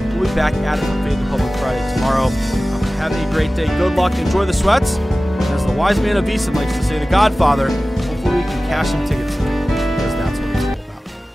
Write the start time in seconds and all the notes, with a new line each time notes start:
Already playing: G1 G2 A3 B3 D4 G4 B4
0.24 G1 G3 B3 D4 G4 B4, kick, closed hi-hat
0.39 snare
0.53 G1 G3 B3 D4 G4 A4, kick, closed hi-hat
0.81 G1 B3 D4 G4 B4, snare, closed hi-hat
1.10 F#1, kick, closed hi-hat
1.39 G1 G2 B3 D4 G4 A4, kick, closed hi-hat
1.67 G1, closed hi-hat
1.82 closed hi-hat
1.95 G1 A3 B3 D4 G4 B4, snare, closed hi-hat
2.11 closed hi-hat
2.25 G1, kick, closed hi-hat
2.52 G1 G3 B3 D4 G4 D5, kick, closed hi-hat
2.68 snare
2.81 G1 G3 B3 D4 G4 B4, kick, closed hi-hat
3.09 G1 B3 D4 G4 B4, snare, closed hi-hat
3.39 C2, kick, closed hi-hat
3.67 D2 D3 A3 D4 F#4 A4, kick, closed hi-hat
3.97 D2 B3, closed hi-hat
4.11 closed hi-hat
4.24 D2 A3 D4 F#4 A4, snare, closed hi-hat
4.53 D2 F#3, kick, closed hi-hat
4.81 D2 A3 D4 F#4 B4, kick, closed hi-hat
5.10 D2 F#3 A3 D4 F#4 A4, kick, closed hi-hat
5.38 D2 A3 D4 F#4 C5, snare, closed hi-hat
5.68 G1 G3, kick, closed hi-hat
5.96 A1 A2 A3 B3 C4 E4 A4, kick, closed hi-hat
6.25 A1, closed hi-hat
6.40 closed hi-hat
6.53 A1 B3 C4 E4 A4, snare, closed hi-hat
6.68 closed hi-hat
6.82 A1 B3, kick, closed hi-hat
7.10 A1 B3 C4 E4 A4, kick, closed hi-hat
7.25 snare
7.38 A1 A3 B3 C4 E4 A4, kick, closed hi-hat
7.67 A1 B3 C4 E4 A4, snare, closed hi-hat
7.96 F#1, kick, closed hi-hat
8.25 G1 G2 B3 D4 G4 B4 G5, kick, closed hi-hat
8.54 G1 B3, closed hi-hat
8.68 E4 E5
8.82 G1 B3 D4 G4 B4, snare, closed hi-hat
9.11 G1 D4, kick, closed hi-hat
9.39 G1 B3 D4 G4 A4, kick, closed hi-hat
9.68 G1 B3 D4 E4 G4 A4 D5, kick, closed hi-hat
9.97 G1 B3 D4 G4 D5, snare, closed hi-hat
10.26 F#1 D4, kick, closed hi-hat
10.54 G1 G2 B3 D4 G4 D5 G5, kick, closed hi-hat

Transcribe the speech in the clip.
We'll be back at it for Fade the Public Friday tomorrow. Uh, have a great day. Good luck. Enjoy the sweats. And as the wise man of VSiN likes to say, the Godfather, hopefully we can cash some tickets tonight because that's what it's all about.